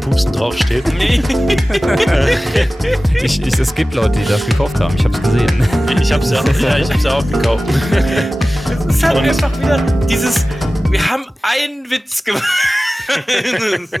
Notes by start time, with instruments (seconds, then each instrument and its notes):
0.02 muted conga, djembe tone, shaker
0.11 detuned saw bass G1, synth stab C4 F4 A4 E5, kick, high conga, shaker
0.26 high conga, djembe tone, shaker
0.36 muted conga, low conga, shaker
0.51 djembe tone, shaker
0.60 finger snap, kick, shaker
0.75 muted conga, djembe tone, shaker
0.85 detuned saw bass G1, low conga, shaker
0.99 djembe tone, shaker
1.09 kick, high conga, shaker
1.23 djembe slap, muted conga, djembe tone, high conga, shaker
1.33 detuned saw bass G1, synth stab C4 F4 A4 E5, shaker
1.48 detuned saw bass G1, djembe tone, shaker
1.58 finger snap, kick, muted conga, shaker
1.72 djembe tone, shaker
1.82 detuned saw bass D2, synth stab C4 F4 A4 E5, djembe slap, high conga, low conga, shaker
1.97 djembe slap, muted conga, djembe tone, shaker
2.07 detuned saw bass G1, synth stab C4 F4 A4 E5, kick, high conga, shaker
2.21 kick, djembe tone, high conga, shaker
2.32 muted conga, low conga, shaker
2.46 djembe slap, djembe tone, shaker
2.56 finger snap, kick, shaker
2.70 muted conga, djembe tone, shaker
2.80 detuned saw bass G1, low conga, shaker
2.95 djembe tone, shaker
3.05 kick, shaker
3.19 muted conga, djembe tone, shaker
3.29 detuned saw bass G1, high conga, shaker
3.43 detuned saw bass G1, djembe tone, shaker
3.53 finger snap, kick, muted conga, shaker
3.67 high conga, djembe tone, shaker
3.78 detuned saw bass D2, djembe slap, shaker
3.92 muted conga, djembe tone, shaker
4.01 detuned saw bass G1, marimba G3, synth stab A#3 G4 A4 F5, kick, high conga, shaker
4.15 high conga, djembe tone, shaker
4.26 marimba G4, muted conga, low conga, shaker
4.41 djembe tone, shaker
4.51 marimba D3, finger snap, kick, shaker
4.66 muted conga, djembe tone, shaker
4.75 detuned saw bass G1, marimba F3, low conga, shaker
4.89 djembe tone, shaker
4.99 marimba D4, kick, high conga, shaker
5.14 marimba F3, muted conga, djembe slap, djembe tone, high conga, shaker
5.24 detuned saw bass G1, synth stab A#3 G4 A4 F5, shaker
5.38 detuned saw bass G1, marimba F4, djembe tone, shaker
5.48 finger snap, kick, muted conga, shaker
5.62 marimba F3, djembe tone, shaker
5.73 detuned saw bass D2, synth stab A#3 G4 A4 F5, djembe slap, high conga, low conga, shaker
5.86 marimba F3, muted conga, djembe slap, djembe tone, shaker
5.97 detuned saw bass G1, marimba G3, synth stab A#3 G4 A4 F5, kick, high conga, shaker
6.11 kick, high conga, djembe tone, shaker
6.21 marimba G4, muted conga, low conga, shaker
6.35 djembe slap, djembe tone, shaker
6.46 marimba D3, finger snap, kick, shaker
6.59 muted conga, djembe tone, shaker
6.70 detuned saw bass G1, marimba F3, low conga, shaker
6.84 djembe tone, shaker
6.95 marimba D4, kick, shaker
7.09 marimba F3, muted conga, djembe tone, shaker
7.19 detuned saw bass G1, high conga, shaker
7.33 detuned saw bass G1, synth stab A#3 G4 A4 F5, marimba F4, djembe tone, shaker
7.43 finger snap, kick, muted conga, shaker
7.58 marimba F3, djembe tone, shaker
7.68 detuned saw bass D2, djembe slap, shaker
7.81 marimba F3, muted conga, djembe tone, shaker
7.91 detuned saw bass G1, marimba G3, synth stab C4 G4 A4 E5, kick, high conga, shaker
8.06 djembe tone, high conga, shaker
8.16 marimba G4, muted conga, low conga, shaker
8.31 djembe tone, shaker
8.41 marimba D3, finger snap, kick, shaker
8.55 muted conga, djembe tone, shaker
8.65 detuned saw bass G1, marimba E3, low conga, shaker
8.80 djembe tone, shaker
8.89 marimba D4, kick, high conga, shaker
9.03 marimba E3, muted conga, djembe slap, high conga, djembe tone, shaker
9.14 detuned saw bass G1, synth stab C4 G4 A4 E5, shaker
9.29 detuned saw bass G1, marimba E4, djembe tone, shaker
9.39 finger snap, kick, muted conga, shaker
9.53 marimba E3, djembe tone, shaker
9.63 detuned saw bass D2, synth stab C4 G4 A4 E5, djembe slap, high conga, low conga, shaker
9.77 marimba E3, muted conga, djembe slap, djembe tone, shaker
9.87 detuned saw bass G1, marimba G3, synth stab C4 G4 A4 E5, kick, high conga, shaker
10.01 kick, high conga, djembe tone, shaker
10.12 marimba G4, muted conga, low conga, shaker
10.26 djembe slap, djembe tone, shaker
10.36 marimba D3, finger snap, kick, shaker
10.51 muted conga, djembe tone, shaker
10.61 detuned saw bass G1, marimba E3, low conga, shaker
10.75 djembe tone, shaker
10.85 marimba D4, kick, shaker
10.99 marimba E3, muted conga, djembe tone, shaker